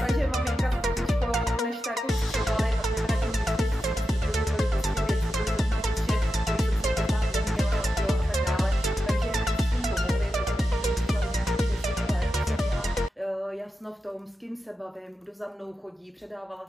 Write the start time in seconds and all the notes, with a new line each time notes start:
0.09 A#4 A#5, kick, closed hi-hat
0.22 D2
0.34 D2 D5 D6, closed hi-hat
0.47 D2 F5 F6, closed hi-hat
0.59 A#5 A#6, kick, closed hi-hat
0.72 F1 F5 F6
0.84 F1 A#4 A#5, closed hi-hat
0.97 F1, closed hi-hat
1.09 D5 D6, kick, closed hi-hat
1.22 A#1 F5 F6
1.34 A#1 F5 F6, closed hi-hat
1.47 A#1 A#5 A#6, closed hi-hat
1.59 A#4 A#5, closed hi-hat
1.84 D6, closed hi-hat
1.97 A#5 A#6, closed hi-hat
2.09 A4 A5, kick, closed hi-hat, crash, ride
2.22 A1
2.34 A1 C5 C6, closed hi-hat
2.47 A1 E5 E6, closed hi-hat
2.59 A5 A6, kick, closed hi-hat, ride
2.72 A1 E5 E6
2.84 A1 A4 A5, closed hi-hat
2.97 A1, closed hi-hat
3.09 C5 C6, kick, closed hi-hat, ride
3.22 A1 E5 E6
3.34 A1 A5 A6, closed hi-hat
3.47 A1 E5 E6, closed hi-hat
3.59 A4 A5, kick, closed hi-hat, ride
3.72 A1
3.84 A1 C5 C6, closed hi-hat
3.97 A1 E5 E6, closed hi-hat
4.09 A5 A6, kick, closed hi-hat, ride
4.22 D2 E5 E6
4.34 D2 A4 A5, closed hi-hat
4.47 D2, closed hi-hat
4.59 C5 C6, kick, closed hi-hat, ride
4.72 G1 E5 E6
4.84 G1 A5 A6, closed hi-hat
4.97 G1 E5 E6, closed hi-hat
5.09 A4 A5, kick, closed hi-hat, ride
5.22 A1
5.34 A1 C5 C6, closed hi-hat
5.47 A1 E5 E6, closed hi-hat
5.59 A5 A6, kick, closed hi-hat, ride
5.72 A1 E5 E6
5.84 A1 A4 A5, closed hi-hat
5.97 A1, closed hi-hat
6.09 C5 C6, kick, closed hi-hat, ride
6.22 A1 E5 E6
6.34 A1 A5 A6, closed hi-hat
6.47 A1 E5 E6, closed hi-hat
6.59 A4 A5, kick, closed hi-hat, ride
6.72 A1
6.84 A1 C5 C6, closed hi-hat
6.97 A1 E5 E6, closed hi-hat
7.09 A5 A6, kick, closed hi-hat, ride
7.22 A1 E5 E6
7.34 A1 A4 A5, closed hi-hat
7.47 A1, closed hi-hat
7.59 C5 C6, kick, closed hi-hat, ride
7.72 A1 E5 E6
7.84 A1 A5 A6, closed hi-hat
7.97 A1 E5 E6, closed hi-hat
8.09 A4 A5, kick, closed hi-hat, ride
8.22 D2
8.34 D2 C5 C6, closed hi-hat
8.47 D2 E5 E6, closed hi-hat
8.59 A5 A6, kick, closed hi-hat, ride
8.72 G1 E5 E6
8.84 G1 A4 A5, closed hi-hat
8.97 G1, closed hi-hat
9.09 C5 C6, kick, closed hi-hat, ride
9.22 A1 E5 E6
9.34 A1 A5 A6, closed hi-hat
9.47 A1 E5 E6, closed hi-hat
9.59 A5 A6, kick, closed hi-hat, ride
9.72 A1
9.84 A1 E5 E6, closed hi-hat
9.97 A1 F6, closed hi-hat
10.09 A#4 A#5, kick, closed hi-hat, ride
10.22 A#1
10.34 A#1 D5 D6, closed hi-hat
10.47 A#1 F5 F6, closed hi-hat
10.59 A#5 A#6, kick, closed hi-hat, ride
10.72 A#1 A#4 A#5
10.84 A#1 A#4 A#5, closed hi-hat
10.97 A#1, closed hi-hat
11.09 D5 D6, kick, closed hi-hat, ride
11.22 A#1 F5 F6
11.34 A#1 A#5 A#6, closed hi-hat
11.47 A#1 A#4 A#5, closed hi-hat
11.59 A#4 A#5, kick, closed hi-hat, ride
11.72 A#1
11.84 A#1 D5 D6, closed hi-hat
11.97 A#1 F5 F6, closed hi-hat
12.09 A#5 A#6, kick, closed hi-hat, ride
12.22 D2 A#4 A#5
12.34 D2 A#4 A#5, closed hi-hat
12.47 D2, closed hi-hat
12.59 D5 D6, kick, closed hi-hat, ride
12.72 F1 F5 F6
12.84 F1 A#5 A#6, closed hi-hat
12.97 F1 A#4 A#5, closed hi-hat